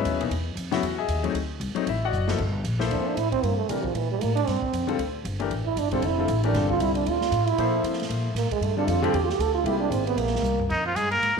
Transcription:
Already playing: C#3 F#3 B3 E4 B4 C#5 E5
0.05 D#2, hi-hat pedal, ride
0.20 B2 E3 A#3 D#4, ride
0.30 E2, ride
0.56 F2, hi-hat pedal, ride
0.71 C#3 F#3 B3 E4 F#4 F#5, snare, ride
0.81 E2, ride
0.98 G#4 D#5 E5 G#5
1.08 D#2, hi-hat pedal, ride
1.23 F#3 A3 C4 D#4, ride
1.34 D2, ride
1.60 C2, hi-hat pedal, ride
1.75 F#3 A3 C4 D#4, muted upright bass stroke, ride
1.86 A1 E4 E5, ride
2.05 F#4 D5 D#5 F#5
2.12 F#1, hi-hat pedal
2.28 F3 A#3 E4 A4, snare
2.38 G1, kick, crash
2.64 A#1, hi-hat pedal, ride
2.79 F3 A#3 E4 A4 C5, snare
2.90 D2 D4, ride
3.00 C4
3.08 D4
3.16 A2 E4, hi-hat pedal, ride
3.32 C4, kick, ride
3.43 G2 A#3, ride
3.57 A3
3.69 C3 E3 G3 A3 D4 G4 A#4, hi-hat pedal, ride
3.84 F3, kick
3.94 A#2 E3, ride
4.12 G3
4.21 A2 A#3, hi-hat pedal, ride
4.35 D4, ride
4.47 G2 C4, snare, ride
4.62 muted upright bass stroke, kick
4.72 F2, hi-hat pedal, ride
4.87 D3 G3 C4 F4 A4, ride
4.98 D2, ride
5.25 G1, hi-hat pedal, ride
5.39 E3 A3 D4 G4 A#4, ride
5.50 A1, ride
5.66 E4
5.76 G1 D4, hi-hat pedal, ride
5.91 D3 G3 C4 F4 A4, kick, ride
6.02 F1 E4, ride
6.18 D3 G3 C4 F4 A4
6.28 A1, hi-hat pedal, ride
6.44 E3 A3 D4 G4 A#4, ride
6.53 G1 D3 G3 C4 F4 A4, snare, ride
6.70 F4, kick
6.79 C2 E4, hi-hat pedal, ride
6.95 D4, ride
7.06 D2 F4, ride
7.21 snare
7.31 A2, hi-hat pedal, ride
7.47 E4, ride
7.57 A#2 F3 A#3 E4 A4 C5, ride
7.83 C3, hi-hat pedal, ride
7.93 snare
8.00 snare, ride
8.09 A#2, ride
8.34 A2 A#3, snare, hi-hat pedal, ride
8.51 G#3, muted upright bass stroke, kick, ride
8.60 G2 A3, ride
8.77 D3 G3 C4 D4 F4 A4
8.87 F2 F4, hi-hat pedal, ride
9.02 D3 G3 C4 F4 G4 A4, ride
9.13 E2 G4, ride
9.24 F4
9.29 G4, snare
9.38 D2 A4, hi-hat pedal, ride
9.55 F4
9.64 C2 G#3 A#3 C4 E4 G4, ride
9.80 D4
9.90 G#1 C4, hi-hat pedal, ride
10.06 B3, ride
10.16 A#1 A#3, ride
10.27 snare
10.35 snare
10.42 C2, hi-hat pedal
10.59 floor tom
10.70 F2 D#3 D#4, kick, crash
10.84 F3 F4
10.95 G2 G#3 G#4, hi-hat pedal, ride
11.11 A#3 A#4, ride
11.21 G#2, ride

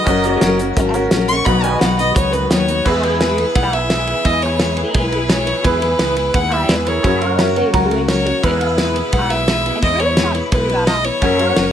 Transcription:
Already playing: F#4 D#5
0.05 F#1 C#3 F#3 A#3 C#4 F#4 A#4 D#5, kick, closed hi-hat
0.24 C#4 F#4 A#4, closed hi-hat
0.34 C#5
0.41 F#1 F#3 C#4 F#4 A#4, snare, closed hi-hat
0.59 C#4 F#4 A#4, closed hi-hat
0.77 G#1 F#3 C#4 F#4 A#4, kick, closed hi-hat
0.93 C#4 F#4 A#4, closed hi-hat
1.11 A#1 F#3 C#4 F#4 A#4, snare, closed hi-hat
1.28 C#4 F#4 A#4 C#6, closed hi-hat
1.45 B1 B2 D#3 F#3 B3 D#4 F#4 A#4 B4 C#5 B5, kick, closed hi-hat
1.49 B4
1.63 F#3 B3 D#4 B4 G#5, closed hi-hat
1.73 D#5
1.81 B1 B2 D#3 F#3 B3 D#4 B4 F#5, snare, closed hi-hat
1.99 F#3 B3 D#4 B4 D#5, closed hi-hat
2.16 C#2 F#3 B3 D#4 B4 C#5, kick, closed hi-hat
2.33 F#3 B3 D#4 B4, closed hi-hat
2.51 D#2 B2 D#3 F#3 B3 D#4 B4 C#5, snare, closed hi-hat
2.68 F#3 B3 D#4 B4, closed hi-hat
2.84 E2 E3 G#3 B3 E4 F#4 G#4 B4 E5, kick, crash
3.03 B3 E4 B4, ride
3.10 G#4
3.20 E3 G#3 B3 E4 B4, snare, ride
3.38 B3 E4 B4, ride
3.55 B1 G#3 B3 E4 B4 F#5, kick, ride
3.73 B3 E4 B4 E5, ride
3.90 E3 G#3 B3 E4 B4, snare, ride
4.07 B3 E4 B4, ride
4.25 E2 E3 G#3 B3 E4 B4 D#5, kick, ride
4.42 B3 E4 B4 C#5, ride
4.59 E3 G#3 B3 E4 B4, snare, ride
4.77 B3 E4 B4, ride
4.94 B1 G#3 B3 E4 B4, kick, ride
5.12 B3 E4 B4, ride
5.29 E3 G#3 B3 E4 B4 C#5, snare, ride
5.46 B3 E4 B4, ride
5.62 E2 E3 G#3 B3 E4 G#4 B4, kick, ride
5.81 B3 E4 B4, ride
5.99 C#2 E3 G#3 B3 E4 B4, snare, ride
6.16 B3 E4 B4, ride
6.34 D#2 G#3 B3 E4 B4 F#5, kick, ride
6.51 B3 E4 B4 E5, ride
6.68 E2 E3 G#3 B3 E4 B4, snare, ride
6.85 B3 E4 G#4 A#4 B4 C#5, ride
7.03 F#2 C#3 F#3 A#3 C#4 F#4 G#4 A#4 B4 C#5 E5, kick, ride
7.21 C#4 F#4 A#4, ride
7.28 A#4 C#5 F#5
7.34 C#5 D#5
7.38 F#3 C#4 F#4 A#4 E5, snare, ride
7.56 C#4 F#4 A#4 C#5 F#5, ride
7.73 C#2 F#3 C#4 F#4 A#4 F#5 A#5, kick, ride
7.91 C#4 F#4 A#4, ride
8.08 F#3 C#4 F#4 A#4 C#5, snare, ride
8.25 C#4 F#4 A#4, ride
8.42 E2 B2 E3 G#3 B3 E4 G#4 A#4 B4 F#5, kick, ride
8.61 B3 E4 B4, ride
8.68 G#4 E5
8.78 E3 G#3 B3 E4 B4, snare, ride
8.96 B3 E4 B4, ride
9.13 B1 G#3 B3 E4 B4 F#5, kick, ride
9.30 B3 E4 B4 E5, ride
9.48 E3 G#3 B3 E4 B4, snare, ride
9.65 B3 E4 B4, ride
9.82 E2 E3 G#3 B3 E4 B4 D#5, kick, ride
9.99 B3 E4 B4 C#5, ride
10.17 E3 G#3 B3 E4 B4, snare, ride
10.34 B3 E4 B4, ride
10.52 B1 G#3 B3 E4 B4, kick, ride
10.69 B3 E4 B4, ride
10.87 E3 G#3 B3 E4 B4 D#5, snare, ride
11.04 B3 E4 B4 C#5, ride
11.20 F#2 C#3 F#3 A#3 C#4 F#4 G#4 A#4 B4, kick, ride
11.24 A#4 E5
11.39 C#4 F#4 A#4, ride
11.47 A#4 C#5 F#5
11.56 F#1 F#3 C#4 F#4 A#4, snare, ride

